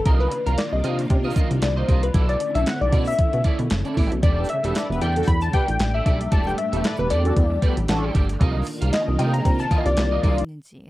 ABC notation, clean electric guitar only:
X:1
M:4/4
L:1/16
Q:"Swing 16ths" 1/4=115
K:Clyd
V:1 name="Clean electric guitar"
[=F_B_e]2 z [FB=f] z2 [FBe] z2 [FBe] [FBe] z2 [FBe] [FBe] z | [EAd]2 z [EAe] z2 [EAd] z3 [EAd] z2 [EAd] [EAd] z | [GAd]2 z [GAe] z2 [GAd] z3 [GAd] z2 [GAd] [GAd] z | [GAd]2 z [GAe] z2 [GAd] z3 [GAd] z2 [GAd] [GAd] z |
[=F_B_e]2 z [FB=f] z2 [FBe] z3 [FBe] z2 [FBe] [FBe] z |]